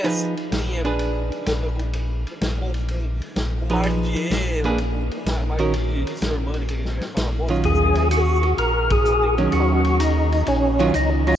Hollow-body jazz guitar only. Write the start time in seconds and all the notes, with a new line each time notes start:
0.04 F3 D#4 G#4 B4
0.85 D4 G#4 B4
3.70 F3 D#4 G#4 B4
4.65 A#3 D4 G#4 B4
5.59 D#3 C#4 F#4 A#4
7.49 D#3 F#3 C#4 F4
9.38 D#3 F#3 C#4
10.79 D#3 F#3 C#4 F4
11.27 D#3 F#3 C#4 F4